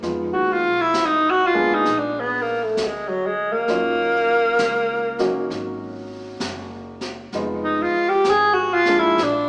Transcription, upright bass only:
0.02 0.34 F2 medium
0.34 0.64 D#2 soft
0.65 0.92 B1 medium
0.94 1.83 D#2 medium
1.86 2.74 A#1 medium
2.77 3.65 D2 medium
3.68 4.56 D#2 medium
4.59 5.47 C#2 medium
5.50 6.39 G#1 medium
6.41 7.30 F#1 medium
7.34 7.89 F1 medium
7.95 muted upright bass stroke soft
8.26 9.15 G#1 medium
9.19 9.49 A#1 medium

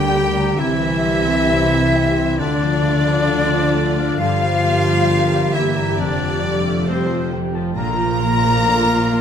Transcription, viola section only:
0.00 0.12 G3 medium
0.00 2.35 G4 medium
0.13 0.35 A#3 medium
0.36 0.58 G3 medium
0.58 0.79 C3 medium
0.81 1.03 E3 medium
1.03 1.26 G3 medium
1.26 1.48 C4 medium
1.50 1.72 G3 medium
1.72 1.94 E3 medium
1.95 2.17 C3 medium
2.17 2.39 E3 medium
2.40 2.60 D3 medium
2.40 4.15 F4 medium
2.62 2.84 F3 medium
2.84 3.07 A3 medium
3.07 3.29 F3 medium
3.29 3.52 D3 medium
3.52 3.74 F3 medium
3.74 3.97 A3 medium
3.97 4.19 F3 medium
4.20 4.40 D3 medium
4.20 7.73 G4 medium
4.41 4.63 G3 medium
4.64 4.86 A#3 medium
4.86 5.08 G3 medium
5.09 5.31 D3 medium
5.31 5.53 G3 medium
5.53 5.75 A#3 medium
5.76 5.98 G3 medium
5.98 6.18 C3 medium
6.20 6.42 F3 medium
6.43 6.65 G3 medium
6.65 6.87 A3 medium
6.87 7.10 G3 medium
7.10 7.32 F3 medium
7.32 7.54 C3 medium
7.54 7.76 F3 medium
7.75 7.97 D3 medium
7.75 9.21 F4 medium
7.98 8.21 F3 medium
8.20 8.43 A#3 medium
8.43 8.65 F3 medium
8.65 8.88 D3 medium
8.88 9.10 F3 medium
9.11 9.21 A#3 medium

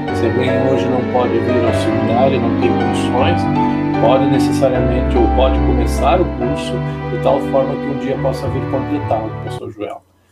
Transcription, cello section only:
0.00 0.88 A#4 medium
0.89 1.28 A4 medium
1.29 1.67 A#4 medium
1.68 2.41 G4 medium
2.44 3.18 E4 medium
3.20 3.93 E4 medium
3.96 6.43 D4 medium
6.43 9.43 B4 medium

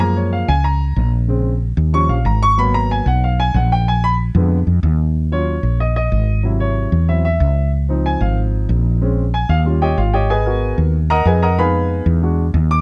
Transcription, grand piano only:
0.00 0.45 F3 medium
0.00 0.46 G#3 medium
0.00 0.46 A#3 medium
0.00 0.16 A#5 loud
0.16 0.32 C#5 medium
0.33 0.48 F5 medium
0.48 0.64 G#5 loud
0.64 1.09 A#5 loud
1.28 1.50 C#3 medium
1.28 1.50 G#3 medium
1.28 1.51 C4 medium
1.93 2.15 F3 medium
1.93 2.15 G3 medium
1.93 2.15 C#4 medium
1.93 2.09 C#6 loud
2.09 2.25 F5 medium
2.26 2.42 A#5 medium
2.43 2.58 C#6 loud
2.58 3.04 F#3 medium
2.58 3.04 A#3 medium
2.58 3.04 B3 medium
2.58 2.74 B5 loud
2.74 2.90 A#5 loud
2.91 3.06 G#5 medium
3.07 3.23 F#5 medium
3.24 3.39 F5 medium
3.40 3.55 G#5 loud
3.56 3.71 F#5 medium
3.72 3.87 G5 loud
3.88 4.03 G#5 loud
4.04 4.13 B5 loud
4.35 4.57 D3 medium
4.35 4.57 G#3 soft
4.35 4.57 B3 medium
5.32 5.53 F#3 medium
5.32 5.53 C#4 soft
5.32 5.54 F4 medium
5.32 5.77 C#5 medium
5.80 5.95 D#5 medium
5.96 6.41 D#5 medium
6.43 6.90 C3 medium
6.43 6.90 F#3 medium
6.43 6.91 E4 medium
6.60 7.05 C#5 medium
7.08 7.23 F#3 medium
7.08 7.23 C4 soft
7.08 7.23 E4 medium
7.08 7.23 E5 medium
7.25 7.70 E5 medium
7.89 8.97 F3 medium
7.89 8.98 C4 medium
7.89 8.98 D#4 medium
8.06 8.21 G#5 medium
8.21 8.37 F5 medium
9.01 9.23 G#3 medium
9.01 9.23 C4 medium
9.01 9.23 C#4 medium
9.34 9.49 G#5 medium
9.50 9.59 F5 loud
9.65 9.87 G3 medium
9.65 9.87 C#4 medium
9.65 9.87 F4 medium
9.82 9.98 G4 medium
9.82 9.98 C#5 medium
9.82 9.98 D#5 medium
9.82 9.97 G5 medium
9.98 10.14 F4 medium
9.98 10.13 F5 medium
10.13 10.30 G4 medium
10.13 10.30 C#5 medium
10.13 10.29 D#5 medium
10.13 10.29 G5 medium
10.30 10.75 G#4 medium
10.30 10.75 B4 medium
10.30 10.75 D#5 medium
10.30 10.75 G#5 medium
10.46 10.92 B3 medium
10.46 10.92 F#4 medium
10.46 10.92 A#4 medium
11.10 11.26 A#4 medium
11.10 11.26 D#5 medium
11.10 11.26 F#5 medium
11.10 11.26 A#5 loud
11.27 11.42 G#4 medium
11.27 11.42 B4 medium
11.27 11.42 D#5 medium
11.27 11.42 G#5 medium
11.43 11.58 A#4 medium
11.43 11.58 D#5 medium
11.43 11.58 F#5 medium
11.43 11.58 A#5 loud
11.58 12.19 G#3 medium
11.58 12.19 B3 medium
11.58 12.20 D#4 medium
11.58 12.04 B4 medium
11.58 12.04 F5 medium
11.58 12.04 G#5 medium
11.58 12.03 B5 medium
12.22 12.44 G#3 medium
12.22 12.44 D4 soft
12.22 12.44 F#4 medium
12.71 12.81 D6 loud

